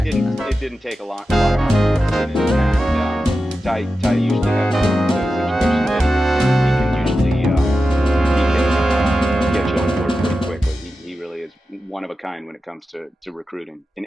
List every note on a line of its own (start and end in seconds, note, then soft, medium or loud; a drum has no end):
0.00 0.11 G#2 medium
0.11 0.37 A#2 medium
0.11 0.39 C#3 medium
0.11 0.39 G#3 medium
0.11 0.40 C4 medium
0.11 0.40 F4 medium
0.11 hi-hat pedal medium
0.11 ride medium
0.37 0.47 A#4 medium
0.37 0.47 C5 medium
0.37 0.47 C#5 medium
0.37 0.47 E5 loud
0.37 muted upright bass stroke soft
0.37 ride medium
0.51 kick medium
0.51 crash medium
0.51 ride medium
0.91 hi-hat pedal soft
0.91 ride medium
1.18 ride soft
1.29 1.68 F1 medium
1.29 1.57 F2 medium
1.29 1.57 D#3 medium
1.29 1.57 G#3 medium
1.29 1.55 G#3 loud
1.29 1.54 C4 loud
1.29 1.58 C4 medium
1.29 1.55 D#4 loud
1.29 1.54 F4 loud
1.29 1.55 G#4 loud
1.29 1.55 C5 medium
1.29 1.55 F5 loud
1.29 ride medium
1.57 1.69 A#3 medium
1.57 1.69 C#4 medium
1.57 1.69 D#4 medium
1.57 1.69 F#4 medium
1.57 1.69 C#5 medium
1.68 2.07 G#1 loud
1.68 1.96 F2 medium
1.68 1.96 D#3 medium
1.68 1.97 G#3 medium
1.68 1.94 G#3 medium
1.68 1.97 C4 medium
1.68 1.94 C4 medium
1.68 1.94 D#4 medium
1.68 1.94 F4 medium
1.68 1.95 G#4 loud
1.68 1.94 D#5 loud
1.68 snare medium
1.68 hi-hat pedal medium
1.68 ride medium
1.72 1.95 C4 medium
1.95 2.09 D#3 medium
1.95 2.09 G#3 medium
1.95 2.09 C4 medium
1.95 2.10 D#4 medium
1.95 2.10 F4 medium
1.95 2.10 C5 loud
1.95 kick medium
1.95 ride soft
2.08 2.46 D#2 medium
2.08 2.35 F2 medium
2.08 2.36 D#3 medium
2.08 2.22 D#3 medium
2.08 2.36 G#3 medium
2.08 2.22 G#3 medium
2.08 2.36 C4 medium
2.08 2.22 C4 medium
2.08 2.22 D#4 medium
2.08 2.22 F4 medium
2.08 2.22 C5 medium
2.08 ride medium
2.35 2.46 F3 medium
2.35 2.47 F#3 medium
2.35 2.46 G#3 medium
2.35 2.48 A#3 medium
2.35 2.46 C4 medium
2.35 2.47 C4 medium
2.35 2.47 D#4 medium
2.35 2.48 D#4 medium
2.35 2.47 F4 medium
2.35 2.48 A#4 medium
2.35 snare soft
2.47 2.72 C2 medium
2.47 2.75 F2 medium
2.47 2.75 D#3 medium
2.47 2.75 G#3 medium
2.47 2.75 C4 medium
2.47 2.75 D#4 medium
2.47 2.75 F4 medium
2.47 2.75 C5 medium
2.47 snare medium
2.47 hi-hat pedal medium
2.47 ride medium
2.51 2.75 D#3 medium
2.51 2.75 G#3 medium
2.51 2.76 C4 medium
2.73 3.27 F#3 medium
2.73 3.27 A#3 medium
2.73 3.27 C#4 medium
2.73 muted upright bass stroke soft
2.73 kick loud
2.73 crash medium
2.77 3.28 A#3 medium
2.77 3.28 D#4 medium
2.77 3.28 F#4 medium
2.77 3.28 C#5 loud
2.85 3.25 D#2 medium
2.85 3.13 D#3 soft
2.85 3.14 A#3 soft
2.85 3.14 C#4 medium
2.85 3.15 F#4 medium
3.25 3.64 F2 medium
3.25 3.53 D#3 medium
3.25 3.53 A#3 medium
3.25 3.53 C#4 medium
3.25 3.53 F#4 loud
3.25 snare medium
3.25 hi-hat pedal medium
3.25 ride medium
3.51 ride medium
3.64 4.03 F#2 medium
3.64 3.92 D#3 medium
3.64 3.92 A#3 medium
3.64 3.93 C#4 medium
3.64 3.93 F#4 medium
4.03 4.41 A#2 loud
4.03 4.32 D#3 medium
4.03 4.32 A#3 medium
4.03 4.33 C#4 medium
4.03 4.33 F#4 medium
4.03 snare medium
4.03 hi-hat pedal medium
4.03 ride medium
4.29 4.41 F#3 medium
4.29 4.41 A#3 medium
4.29 4.41 C4 medium
4.29 4.41 D#4 medium
4.29 4.41 G#4 medium
4.29 ride medium
4.42 4.80 G#2 medium
4.42 4.71 G#2 medium
4.42 4.72 F#3 medium
4.42 4.69 C4 medium
4.42 4.72 C4 medium
4.42 4.69 D#4 medium
4.42 4.70 D#4 loud
4.42 4.69 F#4 medium
4.42 4.70 G#4 medium
4.42 4.70 C5 loud
4.42 4.44 F5 medium
4.42 4.70 F#5 loud
4.42 ride medium
4.47 4.72 D#4 medium
4.70 5.06 F#3 medium
4.70 5.07 C4 medium
4.70 5.06 D#4 medium
4.70 5.07 F#4 medium
4.70 5.07 G#4 medium
4.70 5.07 D#5 loud
4.70 snare soft
4.81 5.19 F#2 medium
4.81 5.09 G#2 medium
4.81 5.42 F#3 medium
4.81 5.10 F#3 medium
4.81 5.42 A#3 medium
4.81 5.42 C4 medium
4.81 5.10 C4 medium
4.81 5.42 D#4 medium
4.81 5.10 D#4 medium
4.81 5.42 G#4 medium
4.81 snare medium
4.81 hi-hat pedal medium
4.81 ride medium
5.07 5.47 F#3 medium
5.07 5.45 C4 medium
5.07 5.46 D#4 medium
5.07 5.47 F4 medium
5.07 5.46 G#4 medium
5.07 5.46 C5 medium
5.07 5.48 F5 loud
5.07 snare loud
5.07 ride medium
5.21 5.59 F2 medium
5.21 5.49 G#2 medium
5.21 5.49 F#3 medium
5.21 5.50 C4 medium
5.21 5.50 D#4 medium
5.46 5.86 C4 loud
5.46 5.86 D#4 medium
5.46 5.87 D#4 medium
5.46 5.86 F#4 medium
5.46 5.86 G#4 medium
5.46 5.86 C5 medium
5.46 5.86 F#5 loud
5.60 5.85 D#2 medium
5.60 5.88 G#2 medium
5.60 5.88 F#3 medium
5.60 5.88 C4 medium
5.60 5.89 D#4 medium
5.60 snare medium
5.60 hi-hat pedal medium
5.60 ride medium
5.85 5.99 C3 medium
5.85 5.99 D#3 medium
5.85 5.99 G#3 medium
5.85 6.00 F#4 medium
5.85 5.99 C5 medium
5.85 6.00 D#5 medium
5.85 6.00 G#5 loud
5.85 muted upright bass stroke soft
5.85 ride medium
5.97 6.37 D2 loud
5.97 6.27 D3 medium
5.97 7.16 A3 loud
5.97 7.16 C4 loud
5.97 7.17 D4 loud
5.97 7.16 F#4 loud
5.97 7.17 A4 loud
5.97 7.17 C5 loud
5.97 7.17 F#5 loud
5.97 ride medium
6.02 6.28 A3 soft
6.02 6.28 C4 soft
6.02 6.28 F#4 medium
6.39 6.77 C2 loud
6.39 6.66 D3 medium
6.39 6.66 A3 medium
6.39 6.67 C4 medium
6.39 6.67 F#4 medium
6.39 snare medium
6.39 hi-hat pedal medium
6.39 ride medium
6.76 7.16 A1 loud
6.76 7.04 D3 medium
6.76 7.05 A3 medium
6.76 7.05 C4 medium
6.76 7.05 F#4 medium
6.76 mid tom medium
6.93 mid tom medium
7.04 7.16 F#3 medium
7.04 7.16 C4 medium
7.04 7.16 D4 medium
7.04 7.16 E4 medium
7.04 7.16 A4 medium
7.04 snare medium
7.17 7.55 B1 loud
7.17 7.45 D3 medium
7.17 7.45 A3 medium
7.17 7.45 C4 medium
7.17 7.45 F#4 medium
7.17 floor tom medium
7.17 hi-hat pedal medium
7.31 floor tom medium
7.43 10.62 C#3 medium
7.43 7.55 F3 medium
7.43 7.55 C4 medium
7.43 7.55 C#4 medium
7.43 7.55 D#4 medium
7.43 7.56 G#4 medium
7.43 floor tom loud
7.51 11.01 C#3 medium
7.51 10.65 G#3 medium
7.56 10.64 C#2 loud
7.56 10.63 C#3 loud
7.56 11.08 F3 medium
7.56 10.64 G#3 medium
7.56 10.64 G#3 loud
7.56 10.63 C4 loud
7.56 10.63 F4 loud
7.56 10.64 F4 loud
7.56 10.64 C5 medium
7.56 10.64 C#5 loud
7.56 kick loud
7.56 crash loud
7.62 11.12 G#3 medium
7.62 10.71 D#4 medium
7.70 10.74 F4 medium
7.84 floor tom soft
7.89 snare medium
7.95 10.63 G#4 soft
7.95 floor tom medium
8.03 10.67 C5 soft
8.03 snare medium
8.11 10.71 D#5 soft
8.16 floor tom medium
8.20 10.76 G#5 soft
8.24 snare medium
8.30 10.81 C6 soft
8.30 floor tom medium
8.36 snare soft
8.41 10.87 D#6 soft
8.47 floor tom medium
8.53 10.92 G#6 soft
8.57 snare medium
8.64 floor tom medium
8.70 snare medium
8.78 floor tom medium
8.89 snare medium
9.00 floor tom medium
9.05 snare medium
9.11 floor tom medium
9.21 snare medium
9.32 floor tom medium
9.41 snare medium
9.47 floor tom medium
9.52 snare medium
9.65 floor tom medium
9.76 snare medium
9.81 floor tom medium
9.87 snare medium
9.97 floor tom medium
10.08 snare medium
10.19 floor tom medium
10.23 snare loud
10.30 floor tom medium
10.41 snare medium
10.62 kick loud
10.62 crash medium